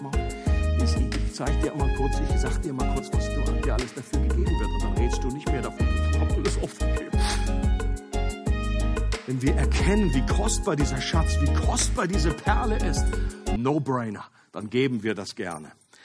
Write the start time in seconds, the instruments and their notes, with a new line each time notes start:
0.13 sub bass G#1, synth pluck G#3 C4 F4 G#4, nylon-string guitar G#3 C4 F4 G#4, violin section F5, kick, cross-stick, closed hi-hat, shaker
0.30 muted nylon-string guitar stroke, shaker
0.46 sub bass D#2, synth pluck G#3 A#3 D#4 G#4, violin section D#5, kick, shaker
0.63 shaker
0.80 nylon-string guitar D#3 A#3 D#4 G#4, closed hi-hat, shaker
0.96 sub bass G#1, synth pluck G#3 A#3 D#4 G#4, muted nylon-string guitar stroke, kick, shaker
1.13 clap, shaker
1.30 shaker
1.46 sub bass A#1, nylon-string guitar D#3 A#3 D#4 G#4, violin section D#5, closed hi-hat, shaker
1.63 cross-stick, shaker
1.79 sub bass F#1, synth pluck G#3 C#4 F#4 G#4, violin section G#5, kick, shaker
1.96 shaker
2.13 nylon-string guitar F#3 G#3 C#4 G#4, closed hi-hat, shaker
2.29 sub bass F#1, synth pluck G#3 C#4 F#4 G#4, violin section F#5, kick, shaker
2.46 cross-stick, shaker
2.63 shaker
2.79 sub bass F#1, nylon-string guitar F#3 G#3 C#4 G#4, synth pluck G#3 C#4 F#4 G#4, violin section F5, closed hi-hat, shaker
2.96 muted nylon-string guitar stroke, shaker
3.13 sub bass G#1, synth pluck G#3 A#3 D#4 G#4, violin section D#5, kick, shaker
3.30 shaker
3.46 nylon-string guitar D#3 A#3 D#4 G#4, closed hi-hat, shaker
3.63 sub bass G#1, cross-stick, shaker
3.80 clap, shaker
3.97 shaker
4.13 sub bass C2, nylon-string guitar D#3 A#3 D#4 G#4, synth pluck G#3 A#3 D#4 G#4, closed hi-hat, shaker
4.30 cross-stick, shaker
4.46 sub bass F1, synth pluck G#3 C4 F4 G#4, violin section A#5, kick, shaker
4.63 shaker
4.80 nylon-string guitar G#3 C4 F4 G#4, closed hi-hat, shaker
4.96 sub bass F1, synth pluck G#3 C4 F4 G#4, violin section G#5, kick, shaker
5.13 cross-stick, shaker
5.30 shaker
5.46 sub bass G#1, synth pluck G#3 C4 F4 G#4, nylon-string guitar G#3 C4 F4 G#4, violin section F5, kick, cross-stick, closed hi-hat, shaker
5.63 muted nylon-string guitar stroke, shaker
5.79 sub bass D#2, synth pluck G#3 A#3 D#4 G#4, violin section D#5, kick, shaker
5.97 shaker
6.13 nylon-string guitar D#3 A#3 D#4 G#4, closed hi-hat, shaker
6.29 sub bass G#1, synth pluck G#3 A#3 D#4 G#4, muted nylon-string guitar stroke, kick, shaker
6.46 clap, shaker
6.63 shaker
6.80 sub bass A#1, nylon-string guitar D#3 A#3 D#4 G#4, violin section D#5, closed hi-hat, shaker
6.96 cross-stick, shaker
7.13 sub bass F#1, synth pluck G#3 C#4 F#4 G#4, violin section G#5, kick, shaker
7.30 shaker
7.46 nylon-string guitar F#3 G#3 C#4 G#4, closed hi-hat, shaker
7.63 sub bass F#1, synth pluck G#3 C#4 F#4 G#4, violin section F#5, kick, shaker
7.80 cross-stick, shaker
7.97 shaker
8.13 sub bass F#1, nylon-string guitar F#3 G#3 C#4 G#4, synth pluck G#3 C#4 F#4 G#4, violin section F5, closed hi-hat, shaker
8.30 muted nylon-string guitar stroke, shaker
8.46 sub bass G#1, synth pluck G#3 A#3 D#4 G#4, violin section D#5, kick, shaker
8.63 shaker
8.80 nylon-string guitar D#3 A#3 D#4 G#4, closed hi-hat, shaker
8.97 sub bass G#1, muted nylon-string guitar stroke, cross-stick, shaker
9.13 cross-stick, clap, shaker
9.30 shaker
9.46 sub bass C2, nylon-string guitar D#3 A#3 D#4 G#4, synth pluck G#3 A#3 D#4 G#4, closed hi-hat, shaker
9.63 cross-stick, shaker
9.80 sub bass F1, synth pluck G#3 C4 F4 G#4, violin section A#5, kick, shaker
9.96 shaker
10.13 nylon-string guitar G#3 C4 F4 G#4, closed hi-hat, shaker
10.29 sub bass F1, synth pluck G#3 C4 F4 G#4, violin section G#5, kick, shaker
10.46 cross-stick, shaker
10.63 shaker
10.80 sub bass G#1, synth pluck G#3 C4 F4 G#4, nylon-string guitar G#3 C4 F4 G#4, violin section F5, kick, cross-stick, closed hi-hat, shaker
10.97 muted nylon-string guitar stroke, shaker
11.13 sub bass D#2, synth pluck G#3 A#3 D#4 G#4, violin section D#5, kick, shaker
11.30 shaker
11.46 nylon-string guitar D#3 A#3 D#4 G#4, closed hi-hat, shaker
11.63 sub bass G#1, synth pluck G#3 A#3 D#4 G#4, muted nylon-string guitar stroke, kick, shaker
11.80 clap, shaker
11.97 shaker
12.13 sub bass A#1, nylon-string guitar D#3 A#3 D#4 G#4, violin section D#5, closed hi-hat, shaker
12.30 cross-stick, shaker
12.46 sub bass F#1, synth pluck G#3 C#4 F#4 G#4, violin section G#5, kick, shaker
12.63 shaker
12.80 nylon-string guitar G#3 C#4 F#4 G#4, closed hi-hat, shaker
12.96 sub bass F#1, synth pluck G#3 C#4 F#4 G#4, violin section F#5, kick, shaker
13.13 cross-stick, shaker
13.30 shaker
13.46 sub bass F#1, synth pluck G#3 C#4 F#4 G#4, nylon-string guitar G#3 C#4 F#4 G#4, violin section F5, closed hi-hat, shaker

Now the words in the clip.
mal auf, ich, ich, ich zeige dir mal kurz, ich sag dir mal kurz, was du, dir alles dafür gegeben wird. Und dann redest du nicht mehr davon, ich habe alles aufgegeben. Wenn wir erkennen, wie kostbar dieser Schatz, wie kostbar diese Perle ist, no-brainer, dann geben wir das gerne.